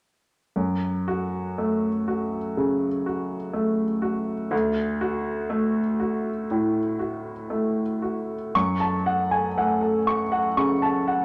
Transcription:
0.56 F#2
1.08 F#4
1.58 A3
2.08 F#4
2.57 C#3
3.06 F#4
3.53 A3
4.02 F#4
4.51 D2
5.01 F#4
5.50 A3
6.00 F#4
6.51 A2
6.99 F#4
7.50 A3
8.02 F#4
8.55 F#2 C#6
8.80 A5
9.06 F#5
9.31 G#5
9.57 A3 F#5
9.81 A4
10.07 C#6
10.32 F#5
10.57 C#3 C#6
10.82 A5
11.08 F#5

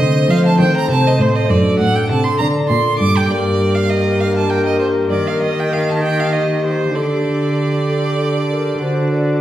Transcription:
Already playing: A3 C4 C5 D#5
0.00 D3
0.28 F3 F5
0.46 A5
0.59 D#3 G5
0.77 A#5
0.89 C3 A5
1.07 D#5
1.19 A2 C5
1.35 D#5
1.47 F#2 A3 D4 A4 D5
1.52 F#2
1.79 A2 F#5
1.95 G5
2.10 C3 A5
2.24 C6
2.38 D3 D5 A#5
2.69 A#2 C6
2.99 G2 D6
3.17 G5
3.26 A#3 D4 G4
3.30 G2 A#4 D5
3.75 F5
3.90 D#5
4.20 F5
4.37 A5
4.50 G5
4.66 D#5
4.79 C5
5.07 D#3 A#3 G4 D5
5.12 D#3
5.27 F5
5.42 D#5
5.60 G5
5.73 F5
5.90 A5
6.01 G4 G5
6.20 F5
6.33 D#5
6.64 C5
6.91 D3 D4 G4 A4 D5
6.96 D3
7.89 A4
8.50 A#4
8.78 D4 F#4 A4 C5
8.82 D3
9.13 D5

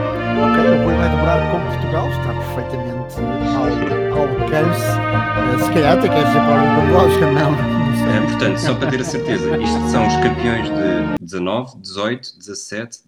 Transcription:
Already playing: A1 A2 C5 D#5
0.07 D#4
0.15 A#1 A#2 F4 D5 F5
0.39 A4
0.63 C5
0.88 D#2 A#4 D#5 G5
1.26 A5
1.38 G4
1.63 F1 F2 F4 D5 A#5
2.42 C5 A5
3.15 A#1 A#2 D4 A#4 F5
3.40 A#1 A#2 A#4 F5
3.65 A#1 A#2 A4 A#4 F5
3.90 A#1 A#2 G4 A#4 D5 F5
4.13 A#1 A#2 A#4 F5
4.38 A#1 A#2 F4 A#4 F5
4.62 A1 A2 D#4 C5 D#5 F5
4.87 A1 A2 C5 F5
5.12 A1 A2 C5 D5 F5
5.36 A1 A2 C5 D#5 F5
5.60 A1 A2 C5 F5
5.84 A1 A2 C4 C5 F5
6.07 A#1 A#2 D4 D5 F5
6.44 G5
6.57 A4
6.81 F1 F2 G4 D#5 A5
7.33 F4
7.57 A#1 A#2 D4 D5 A#5
8.35 A#2
8.61 C3
8.88 D3
9.12 D#2 F#3 F#4 A#4 A#5
9.63 G#4
9.89 F#4
10.38 F4
10.60 D2 F3 D#4 A#4
11.11 D4

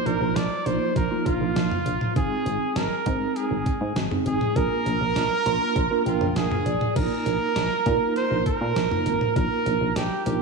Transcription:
Already playing: F3 A#3 D#4 F4
0.06 A#1 A#4, closed hi-hat
0.21 A#1
0.36 A#1 D5, snare, closed hi-hat
0.66 A#1 F3 A#3 D#4 F4 C5, closed hi-hat
0.96 A#1 A#4, kick, closed hi-hat
1.11 F3 A#3 D#4 F4
1.26 A#1 F4, kick, closed hi-hat
1.41 A#1
1.56 A#1, snare, closed hi-hat
1.72 mid tom
1.86 A#1, closed hi-hat
2.01 mid tom
2.16 G#1 G#3 C4 D#4 G#4, kick, closed hi-hat
2.46 G#1, closed hi-hat
2.76 G#1 A#4, snare, closed hi-hat
3.06 G#2 G#3 C4 D#4 G#4, kick, closed hi-hat
3.36 G#4, closed hi-hat
3.51 G#1
3.66 kick, closed hi-hat
3.81 G#2
3.96 G#1, snare, closed hi-hat
4.11 G#3 C4 D#4 G#4, mid tom
4.26 G#1 G#4, closed hi-hat
4.41 mid tom
4.56 A#1 A#3 D4 F4 A#4, kick, closed hi-hat
4.86 A#1, closed hi-hat
5.01 A#1
5.16 A#1, snare, closed hi-hat
5.46 A#1 A#3 D4 F4 A#4 C6, closed hi-hat
5.76 A#1 A#5, kick, closed hi-hat
5.91 A#3 D4 F4 A#4
6.06 A#1 F4 G5, closed hi-hat
6.21 A#1, mid tom
6.36 A#1 G#4 F5, snare, closed hi-hat
6.52 mid tom
6.66 A#1 D5, closed hi-hat
6.81 mid tom
6.96 A#1 A#3 D#4 F4 A#4, kick, closed hi-hat, crash
7.26 A#1, closed hi-hat
7.56 A#1, snare, closed hi-hat
7.86 A#2 A#3 D#4 F4 A#4, kick, closed hi-hat
8.16 C5, closed hi-hat
8.31 A#1
8.46 A#4, kick, closed hi-hat
8.61 A#2
8.76 A#1, snare, closed hi-hat
8.91 A#3 D#4 F4 A#4, mid tom
9.06 G#1, closed hi-hat
9.21 mid tom
9.36 A#1 A#3 D#4 F4 A#4, kick, closed hi-hat
9.66 A#1, closed hi-hat
9.81 A#1
9.96 A#1 G4, snare, closed hi-hat
10.26 A#1 A#3 D#4 F4 G4 A#4, closed hi-hat

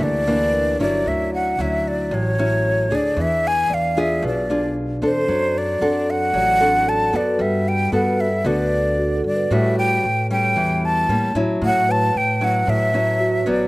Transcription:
Already playing: E3 A#3 D4 G4 A4 C#6
0.00 D2 D3 D5
0.27 E3 A#3 D4
0.53 A#4
0.79 G1 F#3 C#4 E4 D5
1.06 D2 D3 E5
1.34 F#5
1.58 D2 F#3 C#4 E4 E5
1.88 D5
2.11 A1 A2 C#5
2.38 F#3 C#4 E4
2.90 D2 D4 G#4
2.95 D5
3.17 E2 E3
3.21 E5
3.47 G#5
3.70 E2 D5 F5
3.97 D4 F4 G#4 E5
4.22 B1 B2
4.27 D5
4.50 D4 F4 G#4
5.02 E2 C4 D4 A4 C5
5.28 F#2 F#3
5.58 D5
5.81 F#2 C4 D4 A4 F#5
6.10 F#5
6.34 A1 F#3 D5
6.53 F#5
6.60 C4 D4 A4
6.88 A4 A5
7.13 F#2 B3 F#4 A4 D5
7.39 G2 G3 E5
7.68 G5
7.92 G2 B3 F#4 A4 F#5
8.20 E5
8.44 D2 D3 B3 F#4 A4 D5
8.99 F#4
9.18 A4
9.24 G2 D5
9.35 B4
9.50 A2 G3 C#4 F#4 E5
9.78 G5
10.04 A2
10.31 G3 C#4 G5
10.56 E2 E3
10.85 A5
11.09 A2 G3 A#3 C#4
11.35 A2 F#3 C#4 E4
11.61 A2 F#5
11.89 B4 A5
12.14 A2 G5
12.41 F#3 C#4 E4 F#5
12.67 A2 E5
12.93 F#3 C#4 E4
13.20 F#4
13.46 A1 F#3 B3 C#4 D5

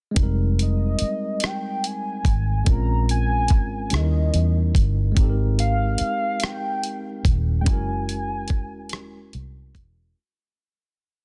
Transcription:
0.11 G#3 C4
0.16 F1 G3 D#4, kick, closed hi-hat
0.23 A#4
0.59 D#5, closed hi-hat
0.99 muted fingered electric bass stroke, closed hi-hat
1.40 cross-stick, closed hi-hat
1.45 G5
1.84 G#5, closed hi-hat
2.25 G#1, kick, closed hi-hat
2.64 A#1 G#3 C4 C#4, kick, closed hi-hat
2.69 F4 A#4 A#5
3.09 G#5, closed hi-hat
3.48 G#1, kick, closed hi-hat
3.89 D#2 G3 C#4 D#4, closed hi-hat
3.94 E4 A4 D#5, cross-stick
4.01 A#4
4.34 E2, closed hi-hat
4.75 G1, kick, closed hi-hat
5.11 G#3 C4
5.17 G#1 D#4 G4, kick, closed hi-hat
5.23 A4
5.30 A#4
5.59 F5, closed hi-hat
5.98 muted fingered electric bass stroke, closed hi-hat
6.40 G5, cross-stick, closed hi-hat
6.83 closed hi-hat
7.25 D#1, kick, closed hi-hat
7.61 G#3 C#4 G5
7.66 F#1 E4 F#4 G#5, kick, closed hi-hat
7.73 A#4
8.09 closed hi-hat
8.48 E1, kick, closed hi-hat
8.89 cross-stick, closed hi-hat
9.33 C2, closed hi-hat
9.75 E1, kick, closed hi-hat

